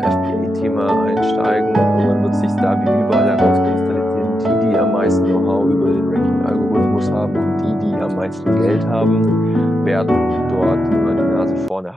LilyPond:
<<
  \new Staff \with { instrumentName = "Felt piano" } { \time 3/4 \key fis \minor \tempo 4 = 108 << { <cis'' e''>4. r4. | <b' d''>4. r4. | <a' cis''>2 r4 | <cis' e'>2~ <cis' e'>8 r8 |
\key g \lydian b4. r4. | cis'4. r4. | d'4. r4. | } \\ { a''4. a''8 fis''8 fis''8 | gis''4. fis''8 d''8 e''8 | fis''2 e''8 e''8 | a'4. a8 b4 |
fis'4 e'4 d'4 | e'4 a8 a8 b4 | fis'4 e'8 e'8 cis'4 | } >> }
  \new Staff \with { instrumentName = "Felt piano" } { \clef bass \time 3/4 \key fis \minor fis,8 a8 cis'8 a8 e'8 a8 | gis,8 b8 d'8 b8 fis'8 b8 | fis,8 a8 cis'8 a8 e'8 a8 | fis,8 a8 cis8 a8 fis,8 a8 |
\key g \lydian g,8 d8 fis8 d4. | a,8 e8 a,8 e4. | e,8 b,8 d8 gis4. | }
>>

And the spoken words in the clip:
FBA-Thema einsteigen und irgendwann wird sich da wie überall herauskristallisieren, die, die am meisten Know-how über den Ranking-Algorithmus haben und die, die am meisten Geld haben, werden dort immer die Nase vorne